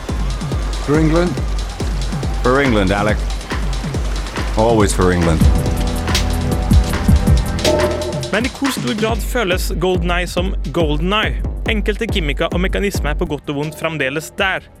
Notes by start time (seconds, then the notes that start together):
0.09 kick, closed hi-hat
0.20 closed hi-hat, mid tom
0.30 open hi-hat
0.41 closed hi-hat, mid tom
0.52 kick, closed hi-hat
0.62 closed hi-hat
0.73 open hi-hat
0.84 closed hi-hat
0.94 kick, closed hi-hat
1.05 closed hi-hat
1.16 open hi-hat
1.27 closed hi-hat, mid tom
1.37 kick, closed hi-hat
1.48 closed hi-hat
1.59 open hi-hat
1.69 open hi-hat
1.80 kick, closed hi-hat
1.91 closed hi-hat, mid tom
2.01 open hi-hat
2.12 closed hi-hat, mid tom
2.23 kick, closed hi-hat
2.34 snare, closed hi-hat
2.44 open hi-hat
2.55 closed hi-hat
2.66 kick, snare, clap, closed hi-hat
2.77 closed hi-hat
2.87 closed hi-hat, open hi-hat
2.98 closed hi-hat, mid tom
3.09 kick, closed hi-hat
3.19 closed hi-hat
3.30 snare, closed hi-hat, open hi-hat
3.41 snare, closed hi-hat
3.51 kick, snare, clap, closed hi-hat
3.62 closed hi-hat, mid tom
3.73 snare, closed hi-hat, open hi-hat
3.84 closed hi-hat, mid tom
3.94 kick, closed hi-hat
4.05 closed hi-hat
4.16 closed hi-hat, open hi-hat
4.27 snare, closed hi-hat
4.37 kick, snare, clap, closed hi-hat
4.48 closed hi-hat
4.59 closed hi-hat, open hi-hat
4.69 closed hi-hat, mid tom
4.80 kick, closed hi-hat
4.91 clap, closed hi-hat
5.01 snare, closed hi-hat, open hi-hat
5.12 open hi-hat
5.23 kick, snare, clap, closed hi-hat
5.34 closed hi-hat, mid tom
5.44 closed hi-hat, open hi-hat
5.55 closed hi-hat, mid tom
5.66 kick, closed hi-hat
5.77 snare, closed hi-hat
5.87 open hi-hat
5.98 closed hi-hat
6.09 kick, snare, clap, closed hi-hat
6.20 closed hi-hat
6.30 closed hi-hat, open hi-hat
6.41 closed hi-hat, mid tom
6.52 kick, closed hi-hat
6.62 closed hi-hat
6.73 snare, closed hi-hat, open hi-hat
6.84 snare, closed hi-hat
6.94 kick, snare, clap, closed hi-hat
7.05 closed hi-hat, mid tom
7.16 snare, closed hi-hat, open hi-hat
7.27 closed hi-hat, mid tom
7.37 closed hi-hat
7.48 closed hi-hat
7.59 snare, closed hi-hat, open hi-hat
7.70 closed hi-hat
7.80 snare, clap, closed hi-hat
7.91 snare, closed hi-hat
8.02 open hi-hat
8.12 snare, closed hi-hat, mid tom
8.23 closed hi-hat, open hi-hat
8.34 clap, closed hi-hat
8.44 snare, closed hi-hat, open hi-hat
8.55 open hi-hat
8.66 snare, clap, closed hi-hat
8.77 snare, closed hi-hat, mid tom
8.87 snare, closed hi-hat, open hi-hat
8.98 snare, closed hi-hat, mid tom
9.03 snare, closed hi-hat
9.09 kick, crash
9.52 kick
9.94 kick
10.37 kick
10.80 kick
11.23 kick
11.44 kick
11.66 kick
12.09 kick
12.52 kick
12.94 kick